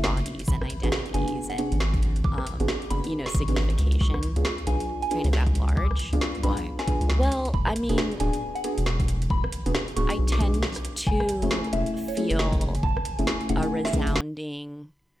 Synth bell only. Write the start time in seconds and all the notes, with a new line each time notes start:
0.48 B5
1.14 G#5
1.50 F#5
2.24 D6
2.90 B5
3.26 C#6
4.01 C#6
4.67 G#5
5.02 G#5
5.77 D6
6.43 B5
6.79 G#5
7.54 B5
8.20 G#5
8.55 F#5
9.30 B5
9.96 C#6
10.32 D6
11.07 G#5
11.73 E5
12.08 C#5
12.83 A5
13.50 F#5
13.85 E5